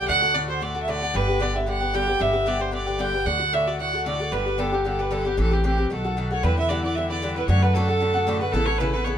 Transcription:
0.08 upright bass D2, bouzouki A2 D3 A3 F#4, fiddle F#5
0.22 bouzouki D3 A3 F#4
0.34 bouzouki A2 D3 A3 F#4, fiddle D5
0.48 bouzouki D3 A3 F#4, fiddle C5
0.61 bouzouki A2 D3 A3 F#4, fiddle D5
0.75 bouzouki D3 A3 F#4
0.83 fiddle E5
0.88 bouzouki A2 D3 A3 F#4, fiddle D5
1.01 bouzouki D3 A3 F#4
1.14 upright bass G1, bouzouki G2 D3 B3 G4, fiddle B4
1.28 bouzouki D3 B3 G4
1.40 bouzouki G2 D3 B3 G4, fiddle D5
1.54 bouzouki D3 B3 G4, fiddle E5
1.66 bouzouki G2 D3 B3 G4, fiddle F#5
1.81 bouzouki D3 B3 G4
1.94 bouzouki G2 D3 B3 G4, fiddle G5
2.08 bouzouki D3 B3 G4
2.19 upright bass G1, bouzouki G2 D3 B3 G4, fiddle E5
2.33 bouzouki D3 B3 G4
2.46 bouzouki G2 D3 B3 G4, fiddle D5
2.60 bouzouki D3 B3 G4, fiddle C5
2.71 bouzouki G2 D3 B3 G4, fiddle D5
2.86 bouzouki D3 B3 G4
2.99 bouzouki G2 D3 B3 G4, fiddle G5
3.14 bouzouki D3 B3 G4
3.26 upright bass D2, bouzouki A2 D3 A3 F#4, fiddle F#5
3.39 bouzouki D3 A3 F#4
3.53 bouzouki A2 D3 A3 F#4, fiddle E5
3.67 bouzouki D3 A3 F#4, fiddle D5
3.79 bouzouki A2 D3 A3 F#4, fiddle F#5
3.93 bouzouki D3 A3 F#4
4.06 bouzouki A2 D3 A3 F#4, fiddle D5
4.20 bouzouki D3 A3 F#4
4.32 upright bass G1, bouzouki G2 D3 B3 G4, fiddle B4
4.46 bouzouki D3 B3 G4
4.58 bouzouki G2 D3 B3 G4, fiddle A4
4.72 bouzouki D3 B3 G4, fiddle G4
4.85 bouzouki G2 D3 B3 G4, fiddle A4
4.99 bouzouki D3 B3 G4, fiddle B4
5.11 bouzouki G2 D3 B3 G4, fiddle A4
5.22 bouzouki G4, fiddle A4
5.26 bouzouki D3 B3, fiddle G4
5.37 upright bass A1, bouzouki A2 E3 C4 G4, fiddle A4
5.51 bouzouki E3 C4 G4, fiddle G4
5.64 bouzouki A2 E3 C4 G4, fiddle G4
5.78 bouzouki E3 C4 G4
5.90 upright bass B1, bouzouki B2 D#3 A3 F#4, fiddle A4
6.04 bouzouki D#3 A3 F#4
6.17 bouzouki B2 D#3 A3 F#4
6.31 bouzouki D#3 A3 F#4, fiddle C#5
6.43 upright bass E2, bouzouki G2 D3 B3 E4, fiddle B4
6.57 bouzouki D3 B3 E4, fiddle E5
6.69 bouzouki G2 D3 B3 E4, fiddle D5
6.84 bouzouki D3 B3 E4, fiddle D5
6.95 bouzouki G2 D3 B3 E4, fiddle E5
7.09 bouzouki D3 B3 E4, fiddle D5
7.22 bouzouki G2 D3 B3 E4
7.36 bouzouki D3 B3 E4, fiddle B4
7.48 upright bass F#2, bouzouki A2 D3 A3 F#4, fiddle C#5
7.62 bouzouki D3 A3 F#4, fiddle B4
7.74 bouzouki A2 D3 A3 F#4, fiddle A4
7.88 bouzouki D3 A3 F#4
8.00 bouzouki A2 D3 A3 F#4
8.14 bouzouki D3 A3 F#4
8.27 bouzouki A2 D3 A3 F#4
8.41 bouzouki D3 A3 F#4, fiddle B4
8.52 upright bass A1, bouzouki C#3 B3 E4 A4, fiddle A4
8.66 bouzouki B3 E4 A4, fiddle C#5
8.78 bouzouki C#3 B3 E4 A4, fiddle B4
8.92 bouzouki B3 E4 A4, fiddle B4
9.04 bouzouki C#3 B3 E4 A4, fiddle C#5

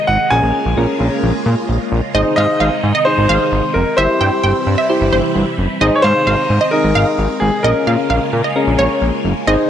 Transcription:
Already playing: string machine C3 D#3 G#3 D#4
0.07 analog synth bass G#1, grand piano F#5
0.30 analog synth bass A#1, string machine C#3 G#3 A#3 F4, synth keys C#4 G#4 A#4, grand piano G#5
0.43 analog synth bass A#1
0.66 analog synth bass A#1
0.77 analog synth bass A#1, synth keys C#4 G#4 A#4
1.00 analog synth bass A#1
1.23 analog synth bass A#1
1.46 analog synth bass A#2
1.69 analog synth bass A#1
1.92 analog synth bass A#1
2.14 analog synth bass G#1, string machine C3 D#3 G#3 D#4, synth keys D#4 G#4 C5, synth pluck D#5
2.36 analog synth bass G#2, grand piano D#5, synth pluck F5
2.60 analog synth bass G#1, synth pluck F5
2.84 analog synth bass G#2
2.95 synth pluck D#5
3.05 synth keys D#4 G#4 C5, grand piano C5
3.18 analog synth bass G#1
3.29 analog synth bass G#1, synth pluck F5
3.52 analog synth bass G#1
3.74 analog synth bass F1, grand piano A#4
3.97 analog synth bass G1, string machine C3 E3 G3 E4, synth keys E4 G4 C5, grand piano C5, synth pluck E5
4.21 analog synth bass G2, synth pluck G5
4.43 analog synth bass G1, synth pluck G5
4.67 analog synth bass G2
4.78 synth pluck E5
4.89 synth keys E4 G4 C5
5.01 analog synth bass G1
5.12 analog synth bass G1, synth pluck C5
5.35 analog synth bass G1
5.58 analog synth bass F#1
5.81 analog synth bass G#1, string machine D#3 G#3 D#4, synth keys D#4 G#4 C5, synth pluck D#5
5.95 grand piano C#5
6.02 analog synth bass G#2, grand piano C5, synth pluck F5
6.27 analog synth bass G#1, synth pluck F5
6.50 analog synth bass G#2
6.61 synth pluck D#5
6.71 synth keys D#4 G#4 D#5, grand piano A#4
6.84 analog synth bass G#1
6.95 analog synth bass G#1, synth pluck F5
7.18 analog synth bass G#1
7.40 analog synth bass G#1, grand piano G#4
7.63 analog synth bass A#1, string machine C#3 A#3 F4, synth keys C#4 G#4 A#4, grand piano A#4, synth pluck D#5
7.87 analog synth bass A#2, synth pluck F5
8.10 analog synth bass A#1, synth pluck F5
8.33 analog synth bass A#2
8.44 synth pluck D#5
8.56 synth keys C#4 G#4 A#4
8.67 analog synth bass A#1
8.79 analog synth bass A#1, synth pluck C#5
9.02 analog synth bass A#1
9.25 analog synth bass F#1
9.47 analog synth bass G#1, string machine C3 D#3 D#4, synth keys D#4 G#4 C5, synth pluck D#5

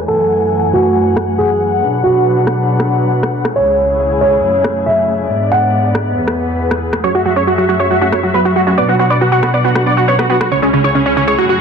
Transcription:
Already playing: string section E3 G#5
0.08 string section F#2 A3 F#5, grand piano A4
0.73 grand piano F#4
1.17 cross-stick
1.38 grand piano G#4
1.82 string section B2 F#3 D4 B4
2.03 grand piano F#4
2.47 cross-stick
2.80 cross-stick
3.23 cross-stick
3.45 cross-stick
3.56 string section C#2 C#3 G#3 E4 G#4, grand piano C#5
4.21 grand piano C#5
4.43 string section F#2 A3
4.64 cross-stick
4.86 grand piano E5
5.30 string section G#2 G#3 B3 D4 D5
5.52 grand piano F#5
5.95 cross-stick
6.17 string section E2 E3 G#4 B4
6.28 cross-stick
6.71 cross-stick
6.93 cross-stick
7.04 string section F#2 F#3 A3 E5, synth arpeggio sound F#3, supersaw synth C#5, synth pluck C#6
7.15 synth arpeggio sound F#4, supersaw synth F#4, synth pluck F#5
7.25 synth arpeggio sound F#3, supersaw synth F#4, synth pluck F#5
7.36 synth arpeggio sound C#4, supersaw synth C#5, synth pluck C#6
7.47 synth arpeggio sound F#3, supersaw synth F#4, synth pluck F#5
7.58 synth arpeggio sound F#3, supersaw synth F#4, synth pluck F#5
7.69 synth arpeggio sound F#3, supersaw synth F#4, synth pluck F#5
7.79 synth arpeggio sound F#4, supersaw synth C#5, synth pluck C#6
7.90 synth arpeggio sound F#3, supersaw synth F#4, synth pluck F#5
8.01 synth arpeggio sound C#4, supersaw synth F#4, synth pluck F#5
8.12 synth arpeggio sound F#3, supersaw synth C#5, synth pluck C#6, cross-stick
8.23 synth arpeggio sound F#3, supersaw synth F#4, synth pluck F#5
8.34 synth arpeggio sound F#3, supersaw synth B4, synth pluck B5
8.45 supersaw synth F#4, synth arpeggio sound F#4, synth pluck F#5
8.56 synth arpeggio sound F#3, supersaw synth F#4, synth pluck F#5
8.67 synth arpeggio sound C#4, supersaw synth F#4, synth pluck F#5
8.78 string section B2 D4 B4 F#5, synth arpeggio sound B3, supersaw synth D5, synth pluck D6
8.89 synth arpeggio sound B3, supersaw synth F#4, synth pluck F#5
8.99 synth arpeggio sound B3, supersaw synth F#4, synth pluck F#5
9.10 synth arpeggio sound B4, supersaw synth D5, synth pluck D6
9.21 synth arpeggio sound B3, supersaw synth F#4, synth pluck F#5
9.32 synth arpeggio sound F#4, supersaw synth F#4, synth pluck F#5
9.43 synth arpeggio sound B3, supersaw synth F#4, synth pluck F#5, cross-stick
9.54 synth arpeggio sound B3, supersaw synth D5, synth pluck D6
9.64 synth arpeggio sound B3, supersaw synth F#4, synth pluck F#5
9.75 supersaw synth F#4, synth arpeggio sound B4, synth pluck F#5, cross-stick
9.86 synth arpeggio sound B3, supersaw synth D5, synth pluck D6
9.97 synth arpeggio sound F#4, supersaw synth F#4, synth pluck F#5
10.08 synth arpeggio sound B3, supersaw synth C#5, synth pluck C#6
10.19 synth arpeggio sound B3, supersaw synth F#4, synth pluck F#5, cross-stick
10.30 synth arpeggio sound B3, supersaw synth F#4, synth pluck F#5
10.41 supersaw synth F#4, synth arpeggio sound B4, synth pluck F#5, cross-stick
10.51 string section C#2 C#3 G#3 E4 G#4, synth arpeggio sound C#3, supersaw synth C#5, synth pluck C#6
10.62 synth arpeggio sound G#3, supersaw synth C#4, synth pluck C#5
10.73 synth arpeggio sound C#3, supersaw synth C#4, synth pluck C#5
10.84 synth arpeggio sound C#3, supersaw synth C#5, synth pluck C#6
10.95 synth arpeggio sound C#3, supersaw synth C#4, synth pluck C#5
11.06 synth arpeggio sound C#4, supersaw synth C#4, synth pluck C#5
11.17 synth arpeggio sound C#3, supersaw synth C#4, synth pluck C#5
11.27 synth arpeggio sound G#3, supersaw synth C#5, synth pluck C#6
11.38 string section F#2 A3, synth arpeggio sound F#3, supersaw synth F#4, synth pluck F#5
11.49 synth arpeggio sound F#3, supersaw synth F#4, synth pluck F#5

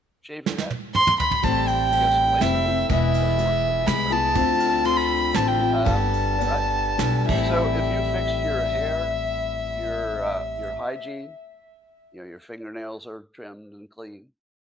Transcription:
0.46 snare
0.58 snare
0.70 high tom
0.94 fiddle C6, mid tom
1.07 mid tom
1.20 fiddle B5, floor tom
1.31 floor tom
1.43 upright bass A1, steel-string acoustic guitar A2 G3 C4 E4 A4, fiddle A5, kick, ride
1.68 fiddle G5, ride
1.91 steel-string acoustic guitar G3 C4 E4 A4, ride
2.40 upright bass F1, steel-string acoustic guitar G3 C4 E4 A4, fiddle E5, snare, ride
2.65 steel-string acoustic guitar C4 E4 A4
2.89 upright bass E1, steel-string acoustic guitar E2 E3 G#3 B3 E4 G#4, fiddle E5, kick, ride
3.14 ride
3.38 steel-string acoustic guitar G#3 B3 E4 G#4, ride
3.86 upright bass C2, steel-string acoustic guitar G#3 B3 E4 G#4, fiddle B5, snare, ride
4.10 steel-string acoustic guitar G#3 B3 E4 G#4, fiddle A5
4.35 upright bass D2, steel-string acoustic guitar D3 C4 F4 A4, kick, ride
4.60 ride
4.83 steel-string acoustic guitar D3 C4 F4 A4, fiddle C6, ride
4.97 fiddle B5
5.34 upright bass A1, steel-string acoustic guitar D3 C4 F4 A4, fiddle A5, snare, ride
5.48 fiddle G5
5.58 steel-string acoustic guitar C4 F4 A4
5.85 upright bass G1, steel-string acoustic guitar G3 B3 D4 A4, fiddle A5, kick, ride
6.13 ride
6.38 steel-string acoustic guitar G3 B3 D4 A4, ride
6.98 upright bass B1, steel-string acoustic guitar G3 B3 D4 A4, snare, ride
7.25 steel-string acoustic guitar A2, fiddle E5
7.29 upright bass A1, steel-string acoustic guitar G3 C4, kick, crash
7.35 steel-string acoustic guitar E4 A4

